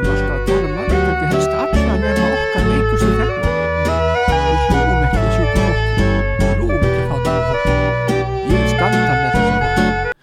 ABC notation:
X:1
M:4/4
L:1/8
Q:"Swing" 1/4=142
K:Glyd
V:1 name="Clarinet"
B2 c d f2 e2 | d c3 A3 d- | d2 e f ^g2 f2 | e d2 z c3 d- |
d z e d4 z | d f6 B |]
V:2 name="Violin"
F6 G2 | A6 F2 | B8 | A6- A z |
B6 G2 | A4 B A3 |]
V:3 name="Steel-string acoustic guitar"
[D,F,B,DG] z [D,F,B,DG] z [D,F,B,DG] z [D,F,B,DG] z | [D,F,A,CF] z [D,F,A,CF] z [D,F,A,CF] z [D,F,A,CF] z | [E,B,D^G] z [E,B,DG] z [E,B,DG] z [E,B,DG] z | [E,G,CEA] z [E,G,CEA] z [E,G,CEA] z [E,G,CEA] z |
[E,B,DG] z [E,B,DG] z [E,B,DG] z [E,B,DG] z | [B,,F,A,DF] z [B,,F,A,DF] z [B,,F,A,DF] z [B,,F,A,DF] z |]
V:4 name="Upright bass" clef=bass
G,,,4 D,,4 | D,,4 A,,,4 | E,,4 C,,2 B,,,2 | A,,,2 A,,,2 G,,,2 F,,,2 |
E,,,4 B,,,4 | B,,,4 F,,,4 |]